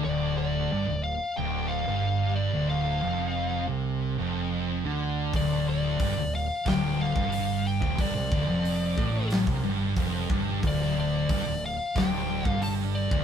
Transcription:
0.04 D1 D2 D5
0.38 D5
0.71 G1 G2
0.88 D1 D2
1.04 F5
1.36 D1 D2 G5
1.68 F5
1.87 G1 G2
2.36 D5
2.53 D1 D2
2.69 F5
3.03 F1 F2
3.69 C2 C3
4.19 F1 F2
4.85 D2 D3
5.34 D1 D2 D5, kick, open hi-hat
5.69 D5
6.00 G1 G2, kick, open hi-hat
6.17 D1 D2
6.35 F5
6.66 D1 D2 G5, kick, snare, open hi-hat
7.01 F5
7.16 G1 G2, kick
7.32 open hi-hat
7.67 G5
7.82 D1 D2, kick
7.98 G1 G2 D5, kick, open hi-hat
8.15 C2 C3, snare
8.32 D1 D2, kick
8.47 F1 F2
8.65 open hi-hat
8.98 A1 A2, kick
9.30 snare, open hi-hat
9.47 C2 C3, kick
9.64 G1 G2
9.96 F1 F2, kick, open hi-hat
10.30 G1 G2, kick
10.63 D1 D2, kick, open hi-hat
10.67 D5
10.82 snare
11.00 D5
11.29 G1 G2, kick, open hi-hat
11.47 D1 D2
11.66 F5
11.96 D1 D2 G5, kick, snare, open hi-hat
12.45 G1 G2 F5, kick
12.62 A5, open hi-hat
12.95 D5
13.11 D1 D2, kick

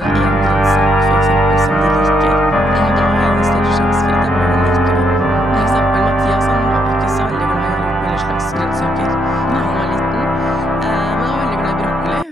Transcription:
0.05 G1 G2 G3 D4 A#4 G5
0.25 F5
0.45 G5
0.65 G#5
0.86 A#5
1.68 G1 G2 G3 D#4 A#4 D#5
2.51 F1 F2 G#3 C4 G#4 D5
3.36 F5
3.58 G5
3.81 F5
4.03 D5
4.26 F#1 F#2 F#3 C4 A4 D#5
4.96 C5
5.19 G1 G2 D#3 C4 G4 D5
6.73 C5
7.01 G#4
7.30 G1 G2 F3 D4 G4 B4
8.51 C1 C2 G2 E3 G3 C4 E4 C5

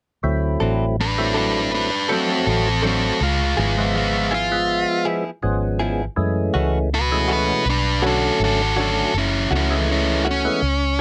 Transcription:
0.23 D2 F#3 A3 C4 E4
0.60 A1 F#3 C4 D4 A4
1.01 D4 B4
1.18 F#3 A3 C4 E4
1.34 F#3 C4 D4 A4 B4
1.74 D4 B4
2.09 F#3 A3 C4 D4 F#4 A4
2.47 A1 C4 A4
2.82 F#3 A3 C4 D4 F#4 A4
2.86 C4 A4
3.21 C#2 G#3 F4
3.57 G#1 F3 G#3 B3 E4 F4 G#4
3.78 F3 G#3 B3 E5
3.96 G#3 F4
4.31 F3 B3 E4 F4 G#4
4.52 F3 G#3 B3 E5
5.05 F3 B3 E4 G#4
5.43 G#1 F3 G#3 B3 C#4
5.79 F3 B3 E4 G#4
6.16 F#2 E3 G#3 A3 C#4
6.54 C#2 E3 A3 C#4 F#4
6.94 F#4 B4
7.12 E3 G#3 A3 C#4
7.28 E3 A3 C#4 F#4
7.33 B4
7.66 B1 D4
7.70 B4
8.02 D3 F#3 A3 C#4 D4 F#4
8.06 F#4 A4
8.40 G#1
8.44 F#4 A4
8.76 D3 F#3 A3 C#4 D4 F#4
8.81 A4
9.14 F#1 C#4
9.18 E4
9.51 C#2 E3 A3 C#4 F#4
9.55 C#4 E4
9.70 E3 G#3 A3 C#4
9.91 C#4 E4
10.25 E3 A3 C#4 F#4
10.31 C#4
10.45 E3 G#3 A3 B3
10.62 C#2

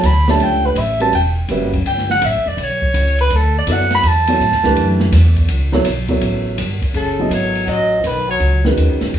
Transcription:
0.03 D2 B5, hi-hat pedal, ride
0.28 A3 D4 G4 C#5 E5 A5, snare
0.39 C#2 G5, ride
0.66 B4
0.75 A1 E5, hi-hat pedal, ride
1.00 G3 C#4 F#4 B4 E5 A5, ride
1.12 E1 G5, ride
1.48 F#1 G3 C#4 F#4 B4 E5, hi-hat pedal, ride
1.73 kick, ride
1.85 G1 G5, ride
1.98 snare
2.10 F#5, snare
2.21 A1 E5, hi-hat pedal, ride
2.33 G1
2.46 E1 D5
2.57 B1, ride
2.63 C#5
2.82 kick
2.94 C#2, hi-hat pedal, ride
3.19 B4, ride
3.30 D2, ride
3.36 A4
3.58 D5
3.67 F#2 F#3 B3 E4 A4 D5, hi-hat pedal, ride
3.72 F#5
3.90 snare, ride
3.95 B5
4.03 E2, ride
4.08 A5
4.27 F#3 B3 E4 A4 C#5, ride
4.40 A2, hi-hat pedal
4.52 E2, snare
4.64 C#2 E3 A3 D4 G4 B4, snare
4.76 F#2, ride
5.00 snare
5.12 E2, snare, hi-hat pedal, ride
5.36 kick, ride
5.48 C#2, ride
5.72 F#3 B3 E4 A4 C#5, snare
5.85 B1, hi-hat pedal, ride
6.08 F#3 B3 E4 A4 C#5, kick, ride
6.21 A1, ride
6.58 G1, hi-hat pedal, ride
6.82 muted upright bass stroke, kick, ride
6.94 F#1 C#3 A4, ride
7.19 F#3 B3 E4 A4 D#5
7.30 G#1 F#3 C#5, hi-hat pedal, ride
7.55 ride
7.66 A1 F#3 D#5, ride
8.04 B1 D#3 B4, hi-hat pedal, ride
8.28 F#3 C#5
8.40 C#2, ride
8.65 D#3 G#3 C#4 F#4 B4, snare
8.77 D#2, hi-hat pedal, ride
8.89 C#2
9.01 A1, snare, ride
9.13 F#2, ride

